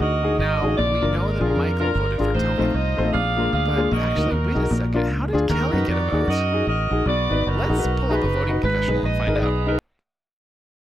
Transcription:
0.00 D2 F#4 A#4 D#5
0.22 D#4 F#4 G#4
0.38 G#1 F#4 A#4 D#5
0.62 A1 D#4 F#4 G#4
0.77 A#1 A#2 F4 A#4 D5
1.01 F#1 D4 F4 A#4
1.17 G#1 D4 F4 A#4
1.39 A#1 D4 F4 G#4
1.48 D4 F4 G#4
1.56 F2
1.80 D4 F4 A#4
1.95 G1
2.18 G#1 D4 F4 G#4 A#4
2.34 A1 A2 D#4 F4 C5
2.58 A#1 A3 C4 D#4 F4 C5
2.74 C2 C5 D#5
2.97 A1 A3 C4 D#4 F4 C5
3.05 A3 C4 D#4 F4 D#5
3.13 A#1 A#2 G#4 D5 F5
3.36 G#3 A#3 D4 F4 A#4
3.53 D2 G#4 D5 F5
3.76 G#3 A#3 D4 F4 G#4
3.91 A#1 A#2 F#4 A#4 D#5
4.15 D2 D#4 F#4 A#4
4.31 D#2 D#4 F#4 A#4
4.54 B1 D#4 F#4 G#4
4.62 D#4 F#4 A#4
4.71 A#1 A#2
4.94 D4 F4 A#4
5.10 C#2
5.33 D2 D4 F4 G#4
5.49 D#2 D#3 D#4 F#4 A#4
5.72 F#2 D#4 F#4 A#4 B4
5.88 F2 F#4 A#4 D5
6.12 D#2 D#4 F#4 G#4
6.19 D#4 F#4 A#4
6.27 F#2 F#4 A#4 D#5
6.52 D#4 F#4 G#4
6.67 A1 F#4 A#4 D#5
6.90 A#1 D#4 F#4 G#4
7.06 B1 B2 F#4 B4 D5
7.30 G#1 D#4 F#4 B4
7.46 F#1 D#4 F#4 A#4
7.68 A#1 D#4 F#4 G#4
7.78 D#4 F#4 B4
7.84 B1
8.09 D#4 F#4 G#4 B4
8.23 F#1
8.48 D#4 F#4 B4
8.63 G#1 G#2 D#4 G#4 B4
8.88 B1 D#4 G#4 B4
9.03 A#1 G#4 B4 D#5
9.26 G#1 D#4 G#4 A#4
9.34 D#4 G#4 D5
9.42 B1 B3 D#4 G#4
9.66 D#4 G#4 A#4 B4

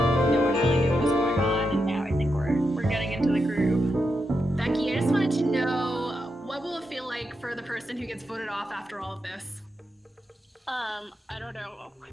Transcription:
Already playing: F1 A2 A#3 F4 A4 D5
0.16 A#3 F4 A4 C5
0.27 A3 A#3 D4
0.52 F3 D4 A4 A#4
0.63 F1
0.89 A3 D4 F4 C5
1.00 A3 A#3 D4 F4 A4 D5
1.36 A1 A3 E4 G4 C#5
1.72 G3 A3 C#4
2.10 D2
2.46 F3 C4 D4
2.83 A1 A2
3.19 F3 C4 D4
3.57 B1 D#3
3.93 A3 B3 D#4
4.30 F#1
4.65 A3 B3 D#4
4.95 A#2 F3
5.01 A3 C4
5.07 D4
5.38 F4
5.46 A4
5.53 C5
5.62 F5
5.72 A5
5.84 C6
5.95 F6

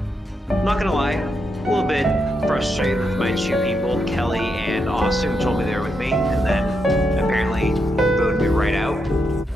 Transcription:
0.50 B1 D5
0.90 F#3 B3 D4 G#4
1.65 F#3 B3 D4 G#4 F#5
2.04 D2 E5
2.43 F#3 A3 D4 F#4 D5
2.79 F#2 B4
3.19 E3 A3 C#4 F#4
3.52 C#5
3.92 E3 A3 C#4 F#4
4.30 E5 A5
4.36 C#6 F#6
4.66 E3 A3 C#4 F#4
5.01 B1 B4
5.39 D3 B3 C#4 F#4
6.11 D3 B3 C#4 F#4 E5
6.49 B1 D5
6.85 D3 A3 C#4 F#4 C#5
7.21 B1 A4
7.61 D3 A3 E4 G4
7.98 B4
8.38 D3 A3 E4 G4
9.09 D3 A3 E4 G4

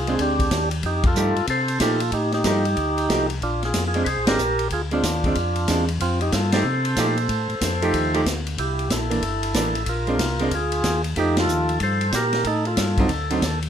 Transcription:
Already playing: C2 F4 G#4
0.07 G#3 C4 D4, ride
0.18 D2 D4 G4, kick, ride
0.39 kick, ride
0.51 D#2, kick, snare, hi-hat pedal, ride
0.71 ride
0.83 F2 D#4 G4, kick, ride
1.03 F4, kick, ride
1.07 A4
1.15 G2 F3 A3 D#4 G4, hi-hat pedal
1.36 G2, ride
1.47 C3 A4 C5, kick, ride
1.68 ride
1.80 A#2 F3 A3 D#4 F4 G4 A4, kick, snare, hi-hat pedal, ride
2.00 ride
2.12 A2 D#4 G4, kick, ride
2.32 D#4 G4, snare, ride
2.44 G2 F3 A3 D#4 G4, kick, snare, hi-hat pedal, ride
2.65 ride
2.77 D2, kick, ride
2.98 ride
3.09 C2 F3 A3 D#4 G4, kick, snare, hi-hat pedal, ride
3.30 ride
3.42 A#1 D4 F4, kick, ride
3.63 F4 G#4, snare, ride
3.74 F2, kick, snare, hi-hat pedal, ride
3.88 F4 G#4
3.94 G#3 C4 D4, ride
4.05 C2 G#4 B4 C5, kick, ride
4.17 A#1
4.27 G#1 G#3 C4 D4 G4 A#4, snare, ride
4.39 A#1, hi-hat pedal
4.59 ride
4.70 D2 F4 G#4, kick, ride
4.91 G#3 C4 D4 F4, ride
5.03 D#2, kick, snare, hi-hat pedal, ride
5.24 G#3 C4 D4, kick, ride
5.35 F2, kick, ride
5.56 ride
5.68 E2 G#3 C4 D4, kick, snare, hi-hat pedal, ride
5.88 ride
6.00 F2 C4 F4, kick, ride
6.21 D#4 G4, ride
6.32 G2 F4 A4, kick, snare, hi-hat pedal, ride
6.52 F3 A3 D#4 G4 A4 C5, snare, ride
6.64 C3
6.85 ride
6.96 A#2 F3 A3 D#4 G4, kick, snare, hi-hat pedal, ride
7.17 ride
7.29 A2, kick, ride
7.49 A2, ride
7.61 F2, kick, snare, hi-hat pedal, ride
7.82 F3 A3 D#4 G4, ride
7.93 D#2, kick, ride
8.14 F3 A3 D#4 G4, ride
8.26 D2, kick, snare, hi-hat pedal, ride
8.47 ride
8.58 C2 E4 G4, kick, ride
8.79 ride
8.90 A#1 E4 A4, kick, snare, hi-hat pedal, ride
9.10 E3 A#3 D4, ride
9.22 G1, kick, ride
9.43 ride
9.54 A1 E3 A#3 D4, kick, snare, hi-hat pedal, ride
9.75 ride
9.86 A#1 F4 A#4, kick, ride
10.07 G#3 C4 D4, ride
10.19 C2, kick, snare, hi-hat pedal, ride
10.39 G#3 C4 D4, ride
10.51 D2 F4, kick, ride
10.55 G#4
10.72 ride
10.83 D#2, kick, snare, hi-hat pedal, ride
11.04 ride
11.16 F2 F3 A3 D#4 G4, kick, ride
11.37 F4 A4, snare, ride
11.47 D#2, hi-hat pedal
11.69 ride
11.80 G2 A4 C5, kick, ride
12.01 ride
12.12 A#2 G4 A#4, kick, snare, hi-hat pedal, ride
12.33 snare, ride
12.44 A2 D#4 A4, kick, ride
12.65 F4 A4, ride
12.77 G2, kick, snare, hi-hat pedal, ride
12.97 D3 F#3 C4 D#4, kick, ride
13.09 D2, ride
13.30 D3 F#3 C4 D#4, ride
13.42 D#2, kick, snare, hi-hat pedal, ride
13.62 ride

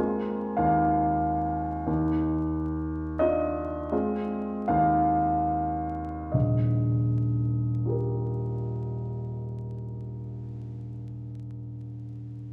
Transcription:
Already playing: G#3 A#3 C4 F4 G#5
0.57 D#2 F5
1.86 D#2
3.19 D4 F4 D#5
3.92 G#3 C4 F4
4.68 D#2 F5
6.32 D#1 A#1 D#5
7.86 F4 G4 A#4

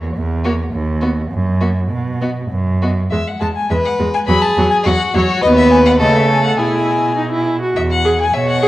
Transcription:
0.16 E2
0.44 A#3 F#4 C#5
0.73 D#2
1.01 B3 F#4 D#5
1.31 F#2
1.61 A#3 F#4 E5
1.91 B2
2.21 B3 F#4 D#5
2.51 F#2
2.82 B3 F#4 D#5
3.11 E2 G#3 E5
3.27 F#5
3.40 E2 G#3 A5
3.56 G#5
3.71 E2 G#3 B4 E5
3.85 F#5
3.99 E2 G#3
4.14 G#5
4.27 E2 F#3 G#4 B5
4.41 A5
4.57 E2 F#3
4.70 G#5
4.84 E2 F#3 F#4 F#5
5.14 E2 F#3 C#5
5.42 D#2 B3 B4 D#5
5.57 E5
5.71 G#5
5.85 F#5
6.00 C#3 A3 A4 D#5
6.15 E5
6.29 G#5
6.43 F#5
6.58 B2 E4 G#4 G#5
7.16 D#4
7.31 E4
7.61 F#4
7.76 E2 E5
7.91 F#5
8.05 G#4
8.21 G#5
8.34 B2 C#5 E5
8.49 F#5
8.62 G#4

